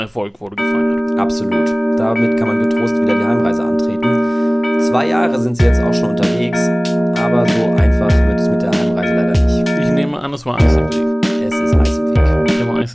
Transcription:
0.57 A#3 D#4 G4 D5
1.51 A#3 D#4 G4 D5
2.15 A#3 D#4 G4 D5
2.45 A#3 D#4 G4 D5
2.76 A#3 D#4 G4 D5
3.09 A#3 D#4 G4 D5
4.03 A#3 D#4 G4 D5
4.64 A#3 D#4 G4 D5
5.59 F3 A#3 F4 G#4 D#5, kick, closed hi-hat
6.23 snare, closed hi-hat
6.53 F3 A#3 F4 G#4 D#5
6.85 closed hi-hat
7.16 F3 A#3 F4 G#4 D#5, closed hi-hat
7.45 F3 A#3 F4 G#4 D#5, snare, closed hi-hat
7.77 F3 A#3 F4 G#4 D#5, kick
8.08 F3 A#3 F4 G#4 D#5, kick, closed hi-hat
8.73 snare, closed hi-hat
9.02 F3 A#3 F4 G#4 D#5
9.35 kick, closed hi-hat
9.66 F3 A#3 F4 G#4 D#5, closed hi-hat
10.58 D#2 A#3 D#4 G4 D5, kick, closed hi-hat
10.92 closed hi-hat
11.23 snare, closed hi-hat
11.52 A#3 D#4 G4 D5
11.73 D2, kick
11.85 closed hi-hat
12.15 D#2 A#3 D#4 G4 D5, kick
12.46 A#3 D#4 G4 D5, snare, closed hi-hat
12.76 A#3 D#4 G4 D5

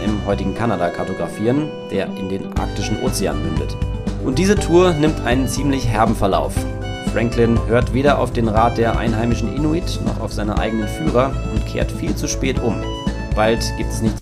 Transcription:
Already playing: D3 F#3 B3 D4 F#4 B4 D5 F#5
0.06 B1 F#3, snare, closed hi-hat
0.19 muted clean electric guitar stroke
0.31 B1 B4, open hi-hat
0.44 F#3
0.55 E3 G3 E4 F#4 G4 B4 C#5
0.69 muted clean electric guitar stroke
0.82 B3
1.19 A3
1.32 C#5, muted clean electric guitar stroke
1.44 G3
1.57 A3 B4
1.82 muted clean electric guitar stroke
1.94 A3
2.07 G3 B4
2.19 muted clean electric guitar stroke
2.44 G3
2.55 G1 D3 G3 A3 B3 D4 G4 A4 B4 G5 G6, kick, crash
2.69 muted clean electric guitar stroke, closed hi-hat
2.81 B3 D4 F#4 F#5 F#6, closed hi-hat
2.94 closed hi-hat
3.06 G1 B3 D4 G4 E5 E6, snare, tambourine
3.19 A3 B3 D4 A4, closed hi-hat
3.31 G1 D5 D6, muted clean electric guitar stroke, closed hi-hat
3.44 G3 B3 D4 G4, closed hi-hat
3.56 G1 A3 B4 B5, kick, closed hi-hat
3.70 closed hi-hat
3.82 G1 B3 D4 A4, muted clean electric guitar stroke, kick, closed hi-hat
3.94 A3, closed hi-hat
4.07 G1 G3, snare, tambourine
4.19 D4 G4 B4, muted clean electric guitar stroke, closed hi-hat
4.32 F#1, closed hi-hat
4.44 G3, closed hi-hat
4.55 G1 G3 B3 D4 G4 A4 D5 G5 G6, kick, closed hi-hat
4.69 muted clean electric guitar stroke, closed hi-hat
4.81 B3 D4 F#4 F#5 F#6, closed hi-hat
4.94 closed hi-hat
5.07 G1 B3 D4 G4 E5 E6, snare, tambourine
5.19 A3 B3 D4 A4, closed hi-hat
5.32 G1 D5 D6, muted clean electric guitar stroke, kick, closed hi-hat
5.44 G3 B3 D4 G4, closed hi-hat
5.57 G1 A3 B4 B5, closed hi-hat
5.70 closed hi-hat
5.82 G1 B3 D4 A4, muted clean electric guitar stroke, closed hi-hat
5.94 A3, closed hi-hat
6.06 G1 G3, snare, tambourine
6.19 D4 G4 B4, muted clean electric guitar stroke, closed hi-hat
6.31 F#1, closed hi-hat
6.44 G3, closed hi-hat
6.55 G1 C3 E3 G3 C4 E4 G4 C5 G5 G6, kick, closed hi-hat
6.69 muted clean electric guitar stroke, closed hi-hat
6.81 B3 F#5 F#6, closed hi-hat
6.94 closed hi-hat
7.07 G1 E5 E6, snare, tambourine
7.19 A3, closed hi-hat
7.31 G1 D5 D6, muted clean electric guitar stroke, closed hi-hat
7.44 G3, closed hi-hat
7.56 G1 A3 C5 C6, kick, closed hi-hat
7.70 closed hi-hat
7.82 G1, muted clean electric guitar stroke, kick, closed hi-hat
7.94 A3, closed hi-hat
8.07 G1 G3, snare, tambourine
8.19 muted clean electric guitar stroke, closed hi-hat
8.32 F#1, closed hi-hat
8.44 G3, closed hi-hat
8.55 G1 A3 C4 E4 G4 C5 G5 G6, kick, closed hi-hat
8.70 closed hi-hat
8.81 B3 F#5 F#6, closed hi-hat
8.94 kick, closed hi-hat
9.07 G1 E5 E6, snare, tambourine
9.19 A3, closed hi-hat
9.32 G1, muted clean electric guitar stroke, kick, closed hi-hat
9.44 G3, closed hi-hat
9.57 G1 A3 E5 E6, closed hi-hat
9.70 closed hi-hat
9.82 G1, muted clean electric guitar stroke, closed hi-hat
9.94 A3, closed hi-hat
10.07 G1 G3, snare, tambourine
10.19 muted clean electric guitar stroke, closed hi-hat
10.32 G1, open hi-hat
10.44 G3, closed hi-hat
10.55 A1 C#3 E3 A3 C#4 E4 A4 C#5 C#6, kick, closed hi-hat
10.70 muted clean electric guitar stroke, closed hi-hat
10.81 B3 C#4 E4 A4 F#5 F#6, closed hi-hat
10.95 closed hi-hat
11.06 A1 E4 G4 B4 E5 E6, snare, tambourine
11.19 A3 E4 A4 C#5, closed hi-hat
11.31 A1 E5 E6, muted clean electric guitar stroke, closed hi-hat
11.44 F#3 C#4 E4 A4, closed hi-hat
11.57 A1 A3, kick, closed hi-hat
11.69 closed hi-hat
11.82 A1 E4 G4 B4, muted clean electric guitar stroke, kick, closed hi-hat
11.94 A3, closed hi-hat
12.07 A1 F#3, snare, tambourine
12.19 E4 A4 C#5, muted clean electric guitar stroke, closed hi-hat
12.32 G1, closed hi-hat
12.44 F#3, closed hi-hat
12.55 A1 A3 C#4 E4 G4 A4 B4 C#5 E5 E6, kick, closed hi-hat
12.69 muted clean electric guitar stroke, closed hi-hat
12.81 B3 C#4 E4 A4 B5 B6, closed hi-hat
12.94 closed hi-hat
13.06 A1 E4 G4 B4 A5 A6, snare, tambourine
13.19 A3 E4 A4 C#5, closed hi-hat
13.31 A1 A5 A6, muted clean electric guitar stroke, kick, closed hi-hat
13.44 F#3 C#4 E4 A4, closed hi-hat
13.57 A1 A3, closed hi-hat
13.69 closed hi-hat
13.81 A1 E4 G4 B4, muted clean electric guitar stroke, closed hi-hat
13.94 A3, closed hi-hat
14.06 A1 F#3, snare, tambourine

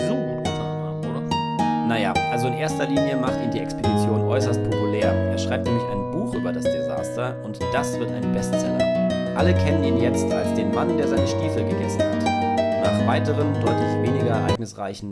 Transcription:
Already playing: D#3 B3 F#4 D#5
0.45 D#3 F#5
1.03 A#3
1.31 A#5
1.59 A#3 D#4 G#5
2.15 D#3 G5
2.70 C#4
2.96 D#5
3.27 C#4 D#4 C#5
3.84 G#2 G#4
4.41 B3 D#4
4.72 B4
5.01 F#2 A#3 E4 C#5
5.66 B2 B4
6.32 B3
6.65 C#5
6.97 B3 D#4
7.61 B2 B4
7.77 B3
7.93 D#4
8.09 B3
8.22 F#3
8.38 B3
8.53 D#4 D#5
8.66 B3
8.80 E5
8.95 F#3
9.10 D#4 D#5
9.26 B3
9.39 F#2 C#5
9.56 A#4
9.71 E4
9.83 A#3
9.99 C#3
10.14 A#4
10.30 E4 D#5
10.44 A#3
10.73 A#4
10.89 E4
11.03 A#3
11.17 G2 C#5
11.29 A#4
11.43 D#4
11.57 A#3
11.71 G3
11.83 A#4
11.99 D#4 D#5
12.12 A#3
12.26 G5
12.41 A#4
12.57 D#4 E5
12.72 A#3
12.84 G#2 D#5
12.99 B3
13.12 D#4
13.26 B3
13.40 D#3
13.54 B3
13.66 D#4 G#4
13.80 B3
14.06 D#3
14.20 D#4
14.34 B3
14.48 G#2 B4

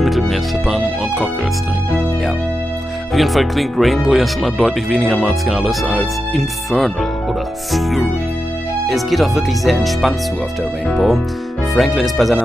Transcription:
Already playing: E1 E3 B3 E4 G#4
0.20 F#5
0.44 E5
0.94 G#5
1.17 B3 E4 G#4 F#5
1.41 F#1 G#5
1.66 F#1
1.88 E1 E3 B3 E4 B4 E5
2.14 D#5
2.39 E5
3.10 E1 B3 E4 G4
3.17 G#4
3.83 C#2 C#3 C#4 E4 G#4 D#5
4.55 E5
4.80 E5
5.04 C#4 E4 F#4
5.28 E2 G#5
5.53 G#1
5.75 A1 A2 C#4 E4 A4 A5
6.25 A5
6.97 A1 C#4 E4 A4 A5
7.22 F#5
7.46 E5
7.70 E1 E3 B3 E4 G#4
7.95 F#5
8.19 E5
8.68 G#5
8.91 B3 E4 F#4 F#5
9.16 F#1 G#5
9.40 F#1
9.64 E1 E3 B3 E4 F#4 E5
9.89 D#5
10.13 E5
10.85 E1 B3 E4 F#4
11.57 C#2 C#3 C#4 E4 G#4 D#5
12.31 E5

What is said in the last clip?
Mittelmeer schippern und Cocktails trinken. Ja. Auf jeden Fall klingt Rainbow ja schon mal deutlich weniger martialisch als Infernal oder Fury. Es geht auch wirklich sehr entspannt zu auf der Rainbow. Franklin ist bei seiner